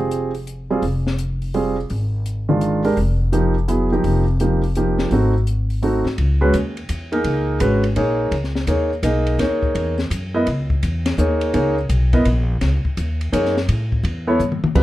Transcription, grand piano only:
0.00 0.30 C4 medium
0.00 0.30 F4 medium
0.00 0.30 G4 medium
0.00 0.30 G#4 medium
0.70 0.82 G3 medium
0.70 0.82 C4 medium
0.70 0.82 F4 medium
0.70 0.82 G#4 medium
1.54 1.75 G3 medium
1.54 1.76 C4 medium
1.54 1.76 F4 soft
1.54 1.76 G#4 medium
2.49 2.82 D#3 medium
2.49 2.82 G#3 medium
2.49 2.82 D4 medium
2.49 2.82 F4 medium
2.84 2.96 G#3 medium
2.84 2.96 D4 medium
2.84 2.96 G4 medium
2.84 2.96 A#4 medium
3.32 3.54 F3 medium
3.32 3.54 A#3 medium
3.32 3.54 D#4 medium
3.32 3.54 G4 medium
3.68 3.89 F#3 medium
3.68 3.89 B3 soft
3.68 3.89 E4 soft
3.68 3.89 G#4 medium
3.92 4.23 F3 medium
3.92 4.23 A#3 soft
3.92 4.23 D#4 soft
3.92 4.23 G4 medium
4.40 4.61 F3 soft
4.40 4.61 A#3 soft
4.40 4.61 D#4 soft
4.40 4.61 G4 medium
4.77 5.12 F3 soft
4.77 5.12 A#3 soft
4.77 5.11 D#4 soft
4.77 5.12 G4 medium
5.12 5.33 A3 medium
5.12 5.33 C4 medium
5.12 5.33 D#4 medium
5.12 5.33 F#4 medium
5.82 6.03 A3 medium
5.82 6.04 C4 soft
5.82 6.04 D#4 soft
5.82 6.04 F#4 medium
6.41 6.52 G#3 medium
6.41 6.52 C#4 medium
6.41 6.52 F#4 medium
6.41 6.52 B4 medium
7.12 7.58 A#3 medium
7.12 7.58 D#4 medium
7.12 7.58 G#4 medium
7.12 7.58 A#4 medium
7.60 7.82 G#3 medium
7.60 7.82 C#4 medium
7.60 7.82 F#4 medium
7.60 7.82 B4 medium
7.96 8.32 A#3 medium
7.96 8.32 D#4 medium
7.96 8.32 G#4 medium
7.96 8.32 C#5 medium
8.68 8.89 A#3 medium
8.68 8.89 D#4 soft
8.68 8.89 G#4 soft
8.68 8.89 C#5 medium
9.03 9.38 A#3 medium
9.03 9.38 D#4 soft
9.03 9.38 G#4 medium
9.03 9.58 D#5 medium
9.39 9.94 A#3 medium
9.39 9.94 D#4 medium
9.39 9.94 G#4 soft
9.39 9.94 C#5 medium
10.34 10.45 B3 medium
10.34 10.45 E4 medium
10.34 10.46 A#4 medium
10.34 10.45 D#5 medium
11.18 11.52 A#3 medium
11.18 11.52 D#4 medium
11.18 11.52 G#4 medium
11.18 11.52 C#5 medium
11.54 11.75 A#3 medium
11.54 11.75 D#4 medium
11.54 11.75 G#4 medium
11.54 11.75 C#5 medium
12.13 12.24 B3 medium
12.13 12.24 E4 medium
12.13 12.24 A#4 medium
12.13 12.25 D#5 medium
13.32 13.54 A#3 medium
13.32 13.54 D#4 medium
13.32 13.54 G#4 medium
13.32 13.54 C#5 medium
14.27 14.38 B3 medium
14.27 14.38 E4 medium
14.27 14.39 A4 medium
14.27 14.39 C#5 medium
14.75 14.82 G3 medium
14.75 14.82 C4 soft
14.75 14.82 F4 medium
14.75 14.82 B4 medium

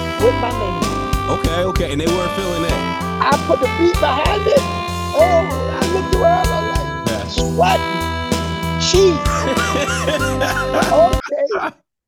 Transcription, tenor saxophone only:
0.00 0.16 E4 loud
0.21 0.53 E4 medium
0.52 0.85 F4 medium
0.83 1.81 G4 loud
2.08 2.66 D4 medium
2.71 3.03 E4 loud
3.02 3.32 G4 medium
3.32 3.61 G4 medium
3.65 3.93 A4 medium
3.96 4.24 G4 loud
4.27 4.56 G4 medium
4.58 5.16 F4 medium
5.21 5.53 D4 medium
5.52 5.84 C4 medium
5.83 7.39 E4 medium
7.70 8.28 E4 loud
8.33 8.97 E4 medium
8.96 9.45 D4 medium
9.44 9.57 E4 medium
9.58 9.87 G4 loud
9.90 11.20 C4 medium

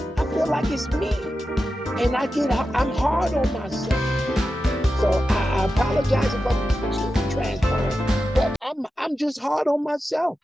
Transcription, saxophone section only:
3.91 4.37 E4 medium
3.91 4.80 G4 medium
3.91 4.34 C5 loud
4.37 4.81 E4 medium
4.37 4.84 A4 loud
4.84 5.30 A#3 medium
4.84 5.30 E4 medium
4.84 5.29 G4 loud
5.30 5.74 A#3 medium
5.30 5.74 E4 medium
5.30 5.74 G4 loud
5.77 6.23 C4 medium
5.77 6.23 D4 medium
5.77 6.04 G#4 loud
6.05 6.22 G#4 loud
6.24 6.93 C4 medium
6.24 6.93 D4 medium
6.24 6.97 G4 medium
7.63 8.52 C4 medium
7.63 8.52 D4 medium
7.63 7.88 A4 loud
7.90 8.08 A4 medium
8.09 8.34 C5 loud
8.37 8.55 D5 loud

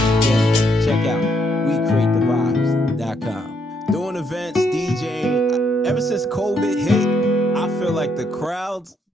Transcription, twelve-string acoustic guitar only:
0.00 0.22 A2 medium
0.00 0.19 E3 medium
0.00 0.21 A3 medium
0.00 0.21 C#4 medium
0.00 0.21 A4 medium
0.21 0.54 E3 medium
0.21 0.55 A3 medium
0.21 0.54 C#4 medium
0.21 0.52 A4 medium
0.54 0.89 A3 soft
0.54 0.88 C#4 soft
0.54 0.87 A4 medium

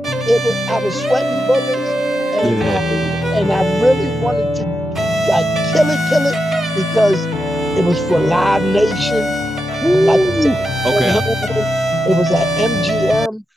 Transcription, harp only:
0.00 0.12 G2 soft
0.00 0.12 D3 soft
0.00 0.12 G3 soft
0.00 0.37 A3 soft
0.00 0.13 B3 soft
0.00 0.94 D4 soft
0.07 2.65 C3 medium
0.49 1.32 G3 soft
0.94 1.77 D4 soft
1.33 2.65 G3 soft
1.78 4.58 D4 medium
2.19 4.55 G4 medium
2.60 5.03 E2 medium
3.01 3.47 B2 soft
3.43 3.87 D3 medium
3.81 4.26 B2 medium
4.21 5.03 D3 medium
4.60 5.03 G3 medium
4.96 7.37 A2 medium
5.35 6.12 E3 medium
5.74 6.51 C4 medium
6.13 7.37 E3 soft
6.51 9.51 C4 medium
6.92 9.53 E4 medium
7.33 8.12 D2 medium
7.73 8.18 A2 soft
8.13 9.88 D2 medium
8.56 9.02 A2 soft
8.97 9.44 D3 soft
9.40 9.88 A2 soft
9.85 12.38 C2 medium
10.27 10.73 G2 soft
10.68 11.14 C3 medium
11.08 11.56 G2 soft
11.50 12.38 C3 medium
11.91 12.38 E3 soft
12.32 13.26 D2 medium
12.73 13.18 A2 medium
13.12 13.26 D3 medium

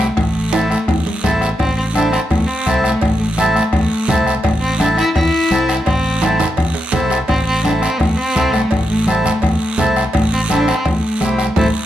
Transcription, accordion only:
0.52 0.78 C4 medium
0.52 0.78 E4 medium
0.52 0.78 A4 medium
1.24 1.49 C4 medium
1.24 1.49 E4 medium
1.24 1.49 A4 medium
1.95 2.20 C4 medium
1.95 2.20 E4 medium
1.95 2.20 A4 medium
2.66 2.91 C4 medium
2.66 2.91 E4 medium
2.66 2.92 A4 medium
3.38 3.63 C4 medium
3.38 3.63 E4 medium
3.38 3.63 A4 medium
4.09 4.34 C4 medium
4.09 4.34 E4 medium
4.09 4.34 A4 medium
4.79 5.05 C4 medium
4.79 5.05 E4 medium
4.79 5.05 A4 medium
5.51 5.76 C4 medium
5.51 5.76 E4 medium
5.51 5.76 A4 medium
6.22 6.47 C4 medium
6.22 6.48 E4 medium
6.22 6.48 A4 medium
6.93 7.18 C4 medium
6.93 7.18 E4 medium
6.93 7.19 A4 loud
7.65 7.90 C4 medium
7.65 7.90 E4 medium
7.65 7.90 A4 medium
8.35 8.61 C4 medium
8.35 8.61 E4 medium
8.35 8.61 A4 medium
9.07 9.32 C4 medium
9.07 9.32 E4 medium
9.07 9.32 A4 medium
9.78 10.03 C4 medium
9.78 10.03 E4 medium
9.78 10.04 A4 medium
10.49 10.75 C4 medium
10.49 10.75 E4 medium
10.49 10.75 A4 medium
11.21 11.46 C4 medium
11.21 11.46 E4 medium
11.21 11.46 G4 medium
11.57 11.68 C4 loud
11.57 11.68 E4 loud
11.57 11.68 A4 loud

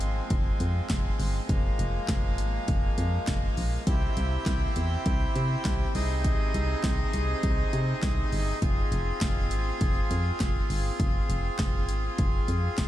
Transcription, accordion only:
0.00 3.83 F3 medium
0.00 3.83 G#3 medium
0.00 1.47 C4 medium
1.49 3.85 A#3 medium
3.87 8.58 C3 medium
3.87 8.58 C4 medium
3.87 5.93 E4 medium
3.87 5.93 G4 medium
3.87 5.93 G5 medium
5.95 8.60 D#4 medium
5.95 8.60 G#4 medium
5.95 8.60 D#5 medium
8.62 12.87 C4 medium
8.62 12.87 F4 medium
8.62 12.87 G#4 medium

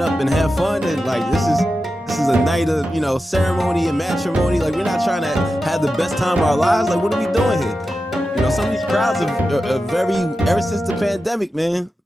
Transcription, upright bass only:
0.00 0.16 F2 medium
0.32 0.53 C2 medium
1.33 1.54 F3 medium
2.34 3.18 F2 medium
3.35 4.19 F2 medium
4.35 4.56 C2 medium
5.36 5.57 F3 medium
6.36 7.21 F2 medium
7.37 8.22 F2 medium
8.38 8.59 C2 medium
9.39 9.60 F3 medium
10.40 11.24 F2 medium

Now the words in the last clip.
up and have fun and like, this is this is a night of you know ceremony and matrimony. Like, we're not trying to have the best time of our lives. Like, what are we doing here? You know, some of these crowds are, are, are very ever since the pandemic, man.